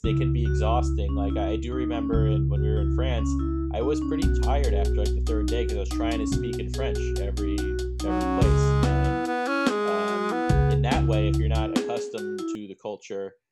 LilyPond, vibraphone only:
\new Staff \with { instrumentName = "Vibraphone" } { \time 5/4 \key cis \minor \tempo 4 = 143 e'4 fis'8 e'4 cis'8 e'4 dis'8 cis'8 | e'4 fis'8 e'4 cis'8 e'4 dis'8 cis'8 | fis'4 gis'8 fis'4 dis'8 fis'4 dis'8 cis'8 | fis'4 gis'8 fis'4 dis'8 fis'4 dis'8 cis'8 |
gis'4 e'8 e'4 e'8 gis'4 fis'8 e'8 | gis'4 e'8 e'4 e'8 gis'4 fis'8 e'8 | }